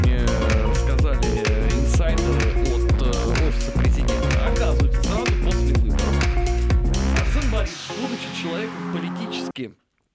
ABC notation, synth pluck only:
X:1
M:4/4
L:1/16
Q:"Swing 16ths" 1/4=126
K:Bbdor
V:1 name="Synth pluck"
z2 c c z B z4 A A z4 | z2 F z2 F F z8 z | z2 c c z B z4 z F z4 | z4 F F F z8 z |
z16 |]